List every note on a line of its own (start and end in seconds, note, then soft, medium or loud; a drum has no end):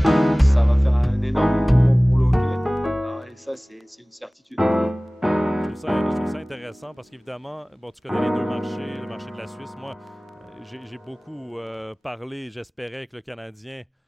0.00 0.36 D2 medium
0.05 0.30 E3 medium
0.05 0.30 G#3 medium
0.05 0.31 B3 medium
0.05 0.31 D#4 loud
0.05 ride medium
0.39 1.00 C#2 loud
1.03 1.65 G#1 medium
1.35 1.43 D#3 medium
1.35 1.83 G#3 medium
1.35 1.83 B3 medium
1.35 1.84 D#4 medium
1.41 1.86 E3 medium
1.68 2.29 B1 loud
2.33 2.94 G1 medium
2.33 2.64 A#3 medium
2.33 2.64 F#4 medium
2.65 2.83 B3 medium
2.65 2.83 G#4 medium
2.84 3.15 E4 medium
2.84 3.14 C#5 medium
4.58 4.82 F2 medium
4.58 4.83 G3 medium
4.58 4.83 A3 medium
4.58 4.83 C4 medium
4.58 4.84 E4 medium
5.22 5.62 E2 medium
5.22 5.63 F#3 medium
5.22 5.63 G#3 medium
5.22 5.63 B3 medium
5.22 5.64 D#4 medium
5.87 6.27 E2 medium
5.87 6.27 F#3 medium
5.87 6.28 G#3 medium
5.87 6.28 B3 medium
5.87 6.28 D#4 medium
8.09 11.66 G#2 medium
8.09 11.68 F#3 medium
8.13 11.70 A#3 medium
8.13 11.73 B3 medium
8.18 11.75 D#4 medium